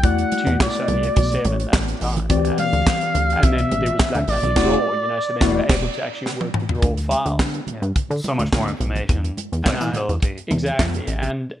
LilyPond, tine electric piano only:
\new Staff \with { instrumentName = "Tine electric piano" } { \time 4/4 \key e \phrygian \tempo 4 = 106 <a e' fis' d''>1 | <e c' fis' g' d''>1 | <a e' fis' d''>8 r4 <a e' fis' d''>8 r2 | r1 |
r1 | }